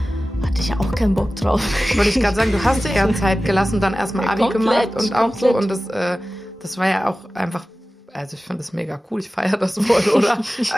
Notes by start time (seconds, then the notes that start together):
Already playing: D2 G3 C4 E4
0.09 shaker
0.34 A1, shaker
0.44 kick
0.59 high conga, low conga
0.82 high conga, low conga
0.93 kick, cross-stick
1.08 shaker
1.17 E1, kick, high conga
1.32 shaker
1.42 kick
1.56 high conga
1.67 E1
1.81 cross-stick, shaker
1.91 A1, kick, cross-stick, high conga
2.06 shaker
2.16 A1
2.30 shaker
2.40 A1 G3 C4 A4, kick, snare, impact
2.65 A1, kick, crash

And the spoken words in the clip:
Hatte ich ja auch keinen Bock drauf. Wollte ich gerade sagen, du hast dir ja Zeit gelassen, dann erstmal Abi komplett, gemacht und auch komplett. so und das, äh, das war ja auch einfach also ich fand das mega cool, ich feiere das voll, oder?